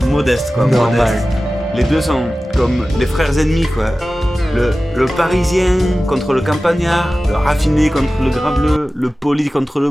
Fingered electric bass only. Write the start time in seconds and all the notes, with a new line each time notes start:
0.02 D2
0.40 muted fingered electric bass stroke
0.63 D3
0.76 muted fingered electric bass stroke
0.99 A1
1.83 D2
2.55 D2
2.92 F1
4.23 G1
5.10 muted fingered electric bass stroke
5.33 A1
5.69 G#1
5.82 G1
6.19 muted fingered electric bass stroke
6.41 G2
6.55 muted fingered electric bass stroke
6.78 D2
7.26 G1
7.62 A1
7.99 F1
8.57 C#2
8.70 C2